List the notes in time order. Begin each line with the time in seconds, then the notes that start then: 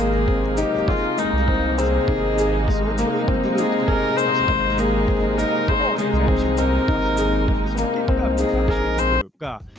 Already playing: G#1 C3 G#3 A#3 D#4
0.00 G#4
0.28 C4, kick
0.57 D#4 G4, shaker
0.88 F4 G#4, kick
1.18 G#3 D#4, shaker
1.33 C2
1.48 C4, kick
1.78 C4 G#4, shaker
2.08 G#1 D#4, kick
2.38 G#4, shaker
2.68 G#3, kick
2.98 A#3, shaker
3.28 C4, kick
3.58 D#4 G#4, shaker
3.87 G#4 A#4, kick
4.17 C4 C5, shaker
4.48 G#1 G#3, kick
4.78 A#3 G#4, shaker
5.08 C4, kick
5.38 D#4 A#4, shaker
5.68 G#4 C5, kick
5.98 G#3 G#4, shaker
6.13 C2
6.28 C4, kick
6.57 C4 A#4, shaker
6.88 G#1 D#4, kick
7.17 G#4, shaker
7.48 G#3, kick
7.78 A#3, shaker
8.08 C2 C4, kick
8.38 D#4 G#4, shaker
8.53 A#1
8.68 G#4 A#4, kick
8.98 C4 C5, shaker